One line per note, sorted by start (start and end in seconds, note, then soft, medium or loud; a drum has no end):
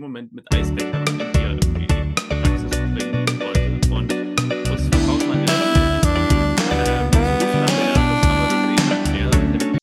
0.51 0.73 D2 medium
0.51 2.40 F#3 medium
0.51 2.41 A3 medium
0.51 0.65 D4 medium
0.51 2.41 D4 medium
0.51 0.65 F#4 medium
0.51 2.41 F#4 medium
0.51 0.65 A4 medium
0.51 0.64 D5 medium
0.51 kick loud
0.51 closed hi-hat medium
0.65 muted clean electric guitar stroke soft
0.79 0.90 D4 medium
0.79 0.90 F#4 medium
0.79 0.90 A4 medium
0.79 0.90 D5 medium
0.79 closed hi-hat medium
0.93 1.14 D3 medium
0.93 1.04 D4 soft
0.93 1.04 F#4 soft
0.93 1.04 A4 medium
0.93 1.03 D5 medium
1.07 cross-stick loud
1.07 closed hi-hat medium
1.20 1.32 D4 soft
1.20 1.31 F#4 soft
1.20 1.31 A4 soft
1.20 1.31 D5 medium
1.34 1.55 D2 medium
1.34 1.47 D4 medium
1.34 1.48 F#4 medium
1.34 1.47 A4 medium
1.34 1.47 D5 medium
1.34 kick medium
1.34 closed hi-hat medium
1.48 muted clean electric guitar stroke soft
1.62 1.83 E2 medium
1.62 kick medium
1.62 closed hi-hat medium
1.75 muted clean electric guitar stroke soft
1.89 2.10 D2 medium
1.89 2.03 D4 medium
1.89 2.03 F#4 medium
1.89 2.03 A4 medium
1.89 2.02 D5 medium
1.89 kick medium
1.89 closed hi-hat medium
2.03 muted clean electric guitar stroke soft
2.17 muted clean electric guitar stroke soft
2.17 cross-stick loud
2.17 closed hi-hat medium
2.31 2.41 D2 medium
2.31 2.43 D4 medium
2.31 2.43 F#4 medium
2.31 2.44 A4 medium
2.31 2.44 D5 medium
2.44 2.55 B1 medium
2.44 4.06 F#3 medium
2.44 4.06 B3 medium
2.44 2.55 D4 medium
2.44 4.07 D4 medium
2.44 2.55 F#4 medium
2.44 4.07 F#4 medium
2.44 2.55 B4 medium
2.44 2.55 D5 medium
2.44 kick loud
2.44 closed hi-hat medium
2.58 2.69 A1 medium
2.58 muted clean electric guitar stroke soft
2.72 2.93 B1 medium
2.72 2.85 D4 medium
2.72 2.85 F#4 medium
2.72 2.85 B4 medium
2.72 2.84 D5 medium
2.72 closed hi-hat medium
2.85 muted clean electric guitar stroke soft
2.99 3.10 D4 medium
2.99 3.10 F#4 medium
2.99 3.10 B4 medium
2.99 3.10 D5 medium
2.99 closed hi-hat medium
3.13 3.34 B2 medium
3.13 3.24 D4 soft
3.13 3.24 F#4 soft
3.13 3.24 B4 medium
3.13 3.24 D5 medium
3.27 muted clean electric guitar stroke soft
3.27 cross-stick loud
3.27 closed hi-hat medium
3.41 3.52 D4 soft
3.41 3.52 F#4 soft
3.41 3.51 B4 medium
3.41 3.51 D5 medium
3.54 3.76 B1 medium
3.54 3.68 D4 medium
3.54 3.68 F#4 medium
3.54 3.68 B4 medium
3.54 3.67 D5 medium
3.54 kick medium
3.54 closed hi-hat medium
3.68 muted clean electric guitar stroke soft
3.83 4.03 B1 medium
3.83 kick medium
3.83 closed hi-hat medium
3.96 muted clean electric guitar stroke soft
4.09 4.92 F#3 soft
4.09 4.91 B3 soft
4.09 4.23 D4 medium
4.09 4.92 D4 soft
4.09 4.23 F#4 medium
4.09 4.93 F#4 medium
4.09 4.23 B4 medium
4.09 4.22 D5 medium
4.09 closed hi-hat medium
4.23 muted clean electric guitar stroke soft
4.37 4.48 B2 medium
4.37 muted clean electric guitar stroke soft
4.37 cross-stick loud
4.37 closed hi-hat medium
4.51 4.63 D4 medium
4.51 4.64 F#4 medium
4.51 4.64 B4 medium
4.51 4.64 D5 medium
4.65 4.75 B1 medium
4.65 4.75 D4 medium
4.65 4.75 F#4 medium
4.65 4.76 B4 medium
4.65 4.76 D5 medium
4.65 closed hi-hat medium
4.79 4.89 C#2 medium
4.79 muted clean electric guitar stroke soft
4.92 5.13 D2 loud
4.92 5.82 G3 medium
4.92 5.05 B3 medium
4.92 5.82 B3 medium
4.92 5.82 D4 medium
4.92 5.06 E4 medium
4.92 5.83 E4 loud
4.92 5.06 G4 medium
4.92 5.05 D5 medium
4.92 kick loud
4.92 closed hi-hat loud
4.92 crash medium
5.06 muted clean electric guitar stroke soft
5.20 5.30 B3 medium
5.20 5.30 E4 medium
5.20 5.31 G4 medium
5.20 5.31 D5 medium
5.20 closed hi-hat medium
5.34 5.54 D3 medium
5.34 5.45 B3 soft
5.34 5.45 E4 medium
5.34 5.44 G4 medium
5.34 5.44 D5 medium
5.48 6.06 E4 loud
5.48 snare loud
5.48 clap medium
5.48 closed hi-hat medium
5.61 5.72 B3 medium
5.61 5.72 E4 medium
5.61 5.72 G4 medium
5.61 5.71 D5 medium
5.75 5.96 D2 medium
5.75 5.88 B3 medium
5.75 5.88 E4 medium
5.75 5.89 G4 medium
5.75 5.88 D5 medium
5.75 kick medium
5.75 closed hi-hat medium
5.89 muted clean electric guitar stroke soft
6.02 6.23 E2 medium
6.02 6.59 D4 loud
6.02 muted clean electric guitar stroke soft
6.02 kick medium
6.02 closed hi-hat medium
6.16 6.28 B3 medium
6.16 6.29 E4 medium
6.16 6.29 G4 medium
6.16 6.29 D5 medium
6.30 6.51 D2 medium
6.30 6.97 G3 medium
6.30 6.40 B3 medium
6.30 6.97 B3 medium
6.30 6.97 D4 medium
6.30 6.40 E4 medium
6.30 6.98 F#4 medium
6.30 6.41 G4 medium
6.30 6.41 D5 medium
6.30 kick medium
6.30 closed hi-hat medium
6.44 muted clean electric guitar stroke soft
6.58 7.10 B3 medium
6.58 muted clean electric guitar stroke soft
6.58 snare loud
6.58 clap medium
6.58 closed hi-hat medium
6.71 6.82 D2 medium
6.71 6.84 B3 medium
6.71 6.84 E4 medium
6.71 6.85 G4 medium
6.71 6.84 D5 medium
6.85 6.96 B1 medium
6.85 6.95 B3 medium
6.85 6.96 E4 medium
6.85 6.96 G4 medium
6.85 6.96 D5 medium
6.85 closed hi-hat medium
6.99 7.09 C#2 medium
6.99 muted clean electric guitar stroke soft
7.12 7.34 D2 loud
7.12 8.02 G3 medium
7.12 7.26 B3 medium
7.12 8.02 B3 medium
7.12 7.72 B3 loud
7.12 8.02 D4 medium
7.12 7.26 E4 medium
7.12 8.03 E4 medium
7.12 7.26 G4 medium
7.12 7.25 D5 medium
7.12 kick loud
7.12 closed hi-hat medium
7.26 muted clean electric guitar stroke soft
7.40 7.50 B3 medium
7.40 7.51 E4 medium
7.40 7.51 G4 medium
7.40 7.51 D5 medium
7.40 closed hi-hat medium
7.53 7.75 D3 medium
7.53 7.65 B3 soft
7.53 7.64 E4 soft
7.53 7.64 G4 medium
7.53 7.64 D5 medium
7.68 7.99 C#4 medium
7.68 snare loud
7.68 clap medium
7.68 closed hi-hat medium
7.81 7.92 B3 medium
7.81 7.92 E4 medium
7.81 7.92 G4 medium
7.81 7.92 D5 medium
7.95 8.16 B2 medium
7.95 8.08 B3 medium
7.95 9.06 D4 medium
7.95 8.08 E4 medium
7.95 8.09 G4 medium
7.95 8.08 D5 medium
7.95 kick medium
7.95 closed hi-hat medium
8.09 muted clean electric guitar stroke soft
8.23 8.44 D2 medium
8.23 muted clean electric guitar stroke soft
8.23 kick medium
8.23 closed hi-hat medium
8.37 muted clean electric guitar stroke soft
8.50 9.17 G3 medium
8.50 9.17 B3 medium
8.50 9.18 D4 medium
8.50 9.18 G4 medium
8.50 closed hi-hat medium
8.64 muted clean electric guitar stroke soft
8.78 8.88 D3 medium
8.78 muted clean electric guitar stroke soft
8.78 snare loud
8.78 clap medium
8.78 closed hi-hat medium
8.91 9.04 B3 medium
8.91 9.04 E4 medium
8.91 9.05 G4 medium
8.91 9.04 D5 medium
9.05 9.15 D2 medium
9.05 9.15 B3 medium
9.05 9.16 E4 medium
9.05 9.16 G4 medium
9.05 9.16 D5 medium
9.05 closed hi-hat medium
9.19 9.29 C#2 medium
9.19 muted clean electric guitar stroke soft
9.32 9.54 D2 loud
9.32 9.78 F#3 medium
9.32 9.78 A3 medium
9.32 9.46 C#4 medium
9.32 9.78 C#4 medium
9.32 9.78 D4 medium
9.32 9.46 F#4 medium
9.32 9.46 A4 medium
9.32 9.45 C#5 medium
9.32 kick loud
9.32 closed hi-hat medium
9.46 muted clean electric guitar stroke soft
9.60 9.70 C#4 medium
9.60 9.71 F#4 medium
9.60 9.71 A4 medium
9.60 9.71 C#5 medium
9.60 closed hi-hat medium
9.74 9.78 D3 loud
9.74 9.78 C#4 soft
9.74 9.78 F#4 medium
9.74 9.78 A4 medium
9.74 9.78 C#5 medium